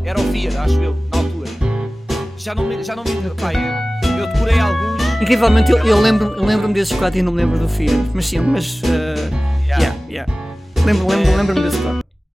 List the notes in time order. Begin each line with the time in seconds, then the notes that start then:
Already playing: E1
0.16 G1 E3 B3 D4 G4, snare, hi-hat pedal
0.49 snare
0.64 D2 E3 B3 D4 G4, brush sweep, kick
1.13 E2 E3 B3 D4 G4, snare, hi-hat pedal
1.45 snare
1.61 A2 C#3 E3 A3 C#4 G4, brush sweep, kick
2.09 F#2 C#3 E3 A3 C#4 G4, snare, hi-hat pedal
2.57 G2 C#3 E3 A3 C#4 G4, brush sweep, kick
3.05 E2 C#3 E3 A3 C#4 G4, snare, hi-hat pedal
3.38 snare
3.54 A2 C#3 E3 B3 C#4 F#5, brush sweep, kick
4.02 F#2 C#3 E3 B3 C#4 E5, snare, hi-hat pedal
4.34 kick, snare
4.50 E2 C#3 E3 B3 C#4 C#5, brush sweep, kick
4.98 C#2 C#3 E3 B3 C#4 E5, snare, hi-hat pedal
5.31 snare
5.46 D2 D3 A3 C4 F#4 A4 F#5, brush sweep, kick
5.81 D5
5.95 C2 D3 A3 C4 F#4 A4, snare, hi-hat pedal
6.28 muted upright bass stroke
6.42 A1 D3 A3 C4 F#4 A4 C5, brush sweep, kick
6.90 F#1 D3 A3 C4 F#4 A4, snare, hi-hat pedal
7.38 G#1 E3 B3 D4 G#4, brush sweep, kick
7.86 A1 E3 B3 D4 G#4, snare, hi-hat pedal
8.20 snare
8.34 B1 E3 B3 D4 G#4, brush sweep, kick
8.83 D2 E3 B3 D4 G#4, snare, hi-hat pedal
9.16 snare
9.31 C#2 C#3 E3 A3 C#4 A4, brush sweep, kick
9.79 E2 C#3 E3 A3 C#4 A4, snare, hi-hat pedal
10.28 F#2 C#3 E3 A3 C#4 A4, brush sweep, kick
10.76 E2 C#3 E3 A3 C#4 A4, snare, hi-hat pedal
10.92 snare
11.08 muted upright bass stroke, snare
11.24 D2 D3 F#3 A3 E4 F#4, brush sweep, kick, crash
11.57 D4 A4
11.72 D3 F#3 A3 B3 E4 F#4, snare, hi-hat pedal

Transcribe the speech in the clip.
Era o Fear, acho eu, na altura. Já não me. Já não me okay. Eu decorei alguns. Incrivelmente, eu, eu lembro-me eu lembro desses quatro e não me lembro do Fear. Mas sim, mas. Uh, yeah. yeah, yeah. Lembro-me lembro, lembro, lembro desse core.